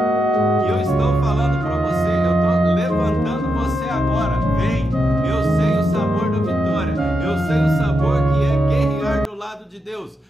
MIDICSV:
0, 0, Header, 1, 2, 480
1, 0, Start_track
1, 0, Key_signature, -5, "major"
1, 0, Tempo, 1018676
1, 1368, Time_signature, 4, 2, 24, 8
1, 4360, End_track
2, 0, Start_track
2, 0, Title_t, "Pipe organ"
2, 0, Program_c, 0, 19
2, 0, Note_on_c, 0, 58, 81
2, 0, Note_on_c, 0, 66, 66
2, 0, Note_on_c, 0, 75, 62
2, 78, Note_off_c, 0, 58, 0
2, 167, Note_on_c, 0, 44, 73
2, 169, Note_on_c, 0, 56, 81
2, 272, Note_off_c, 0, 44, 0
2, 273, Note_off_c, 0, 56, 0
2, 275, Note_off_c, 0, 66, 0
2, 290, Note_on_c, 0, 42, 71
2, 292, Note_on_c, 0, 54, 66
2, 325, Note_off_c, 0, 75, 0
2, 393, Note_off_c, 0, 42, 0
2, 394, Note_off_c, 0, 54, 0
2, 410, Note_on_c, 0, 49, 80
2, 410, Note_on_c, 0, 65, 66
2, 410, Note_on_c, 0, 73, 60
2, 412, Note_on_c, 0, 37, 78
2, 558, Note_off_c, 0, 73, 0
2, 652, Note_on_c, 0, 77, 66
2, 719, Note_off_c, 0, 49, 0
2, 720, Note_off_c, 0, 37, 0
2, 754, Note_off_c, 0, 77, 0
2, 766, Note_on_c, 0, 39, 71
2, 768, Note_on_c, 0, 51, 72
2, 768, Note_on_c, 0, 75, 56
2, 870, Note_off_c, 0, 39, 0
2, 871, Note_off_c, 0, 51, 0
2, 889, Note_on_c, 0, 53, 81
2, 890, Note_on_c, 0, 41, 89
2, 1234, Note_off_c, 0, 65, 0
2, 1284, Note_off_c, 0, 75, 0
2, 1302, Note_off_c, 0, 41, 0
2, 1302, Note_off_c, 0, 53, 0
2, 1366, Note_on_c, 0, 72, 82
2, 1367, Note_on_c, 0, 51, 78
2, 1367, Note_on_c, 0, 56, 77
2, 1368, Note_on_c, 0, 39, 69
2, 1471, Note_off_c, 0, 56, 0
2, 1488, Note_on_c, 0, 58, 78
2, 1516, Note_off_c, 0, 51, 0
2, 1517, Note_off_c, 0, 39, 0
2, 1592, Note_off_c, 0, 58, 0
2, 1604, Note_on_c, 0, 37, 68
2, 1605, Note_on_c, 0, 49, 65
2, 1607, Note_on_c, 0, 60, 78
2, 1754, Note_off_c, 0, 37, 0
2, 1755, Note_off_c, 0, 49, 0
2, 1756, Note_off_c, 0, 60, 0
2, 1851, Note_on_c, 0, 36, 74
2, 1851, Note_on_c, 0, 48, 64
2, 1851, Note_on_c, 0, 63, 78
2, 1953, Note_off_c, 0, 36, 0
2, 1953, Note_off_c, 0, 48, 0
2, 1971, Note_on_c, 0, 46, 67
2, 1974, Note_on_c, 0, 34, 72
2, 1999, Note_off_c, 0, 63, 0
2, 2073, Note_off_c, 0, 46, 0
2, 2074, Note_off_c, 0, 34, 0
2, 2088, Note_on_c, 0, 32, 68
2, 2088, Note_on_c, 0, 61, 80
2, 2089, Note_on_c, 0, 44, 56
2, 2191, Note_off_c, 0, 32, 0
2, 2192, Note_off_c, 0, 44, 0
2, 2192, Note_off_c, 0, 72, 0
2, 2206, Note_on_c, 0, 34, 63
2, 2207, Note_on_c, 0, 46, 60
2, 2236, Note_off_c, 0, 61, 0
2, 2310, Note_off_c, 0, 34, 0
2, 2311, Note_off_c, 0, 46, 0
2, 2322, Note_on_c, 0, 36, 66
2, 2322, Note_on_c, 0, 48, 67
2, 2323, Note_on_c, 0, 60, 73
2, 2323, Note_on_c, 0, 75, 65
2, 2428, Note_off_c, 0, 36, 0
2, 2428, Note_off_c, 0, 48, 0
2, 2448, Note_on_c, 0, 37, 69
2, 2449, Note_on_c, 0, 49, 63
2, 2473, Note_off_c, 0, 60, 0
2, 2550, Note_off_c, 0, 37, 0
2, 2551, Note_off_c, 0, 49, 0
2, 2561, Note_on_c, 0, 39, 73
2, 2562, Note_on_c, 0, 56, 83
2, 2564, Note_on_c, 0, 51, 73
2, 2667, Note_off_c, 0, 39, 0
2, 2668, Note_off_c, 0, 51, 0
2, 2679, Note_on_c, 0, 41, 60
2, 2682, Note_on_c, 0, 53, 54
2, 2712, Note_off_c, 0, 56, 0
2, 2737, Note_off_c, 0, 75, 0
2, 2785, Note_off_c, 0, 41, 0
2, 2787, Note_off_c, 0, 53, 0
2, 2801, Note_on_c, 0, 55, 75
2, 2801, Note_on_c, 0, 72, 70
2, 2802, Note_on_c, 0, 43, 74
2, 2802, Note_on_c, 0, 58, 83
2, 2906, Note_off_c, 0, 55, 0
2, 2907, Note_off_c, 0, 43, 0
2, 2920, Note_on_c, 0, 56, 65
2, 2923, Note_on_c, 0, 44, 60
2, 2951, Note_off_c, 0, 58, 0
2, 2951, Note_off_c, 0, 72, 0
2, 3026, Note_off_c, 0, 56, 0
2, 3027, Note_off_c, 0, 44, 0
2, 3044, Note_on_c, 0, 53, 71
2, 3045, Note_on_c, 0, 41, 72
2, 3046, Note_on_c, 0, 75, 64
2, 3047, Note_on_c, 0, 60, 90
2, 3148, Note_off_c, 0, 41, 0
2, 3148, Note_off_c, 0, 53, 0
2, 3165, Note_on_c, 0, 39, 65
2, 3166, Note_on_c, 0, 51, 68
2, 3194, Note_off_c, 0, 75, 0
2, 3195, Note_off_c, 0, 60, 0
2, 3268, Note_off_c, 0, 39, 0
2, 3268, Note_off_c, 0, 51, 0
2, 3284, Note_on_c, 0, 61, 89
2, 3286, Note_on_c, 0, 49, 75
2, 3287, Note_on_c, 0, 37, 79
2, 3287, Note_on_c, 0, 77, 77
2, 3389, Note_off_c, 0, 37, 0
2, 3389, Note_off_c, 0, 49, 0
2, 3404, Note_on_c, 0, 41, 64
2, 3404, Note_on_c, 0, 53, 71
2, 3434, Note_off_c, 0, 61, 0
2, 3508, Note_off_c, 0, 41, 0
2, 3508, Note_off_c, 0, 53, 0
2, 3524, Note_on_c, 0, 51, 66
2, 3524, Note_on_c, 0, 63, 86
2, 3525, Note_on_c, 0, 39, 67
2, 3629, Note_off_c, 0, 51, 0
2, 3630, Note_off_c, 0, 39, 0
2, 3650, Note_on_c, 0, 49, 71
2, 3651, Note_on_c, 0, 37, 66
2, 3674, Note_off_c, 0, 63, 0
2, 3701, Note_off_c, 0, 77, 0
2, 3767, Note_on_c, 0, 65, 84
2, 3768, Note_on_c, 0, 73, 73
2, 3917, Note_off_c, 0, 65, 0
2, 4005, Note_on_c, 0, 63, 75
2, 4110, Note_off_c, 0, 63, 0
2, 4129, Note_on_c, 0, 61, 76
2, 4167, Note_off_c, 0, 49, 0
2, 4168, Note_off_c, 0, 37, 0
2, 4183, Note_off_c, 0, 73, 0
2, 4233, Note_off_c, 0, 61, 0
2, 4247, Note_on_c, 0, 75, 65
2, 4249, Note_on_c, 0, 56, 69
2, 4250, Note_on_c, 0, 36, 63
2, 4250, Note_on_c, 0, 48, 72
2, 4360, Note_off_c, 0, 36, 0
2, 4360, Note_off_c, 0, 48, 0
2, 4360, Note_off_c, 0, 56, 0
2, 4360, Note_off_c, 0, 75, 0
2, 4360, End_track
0, 0, End_of_file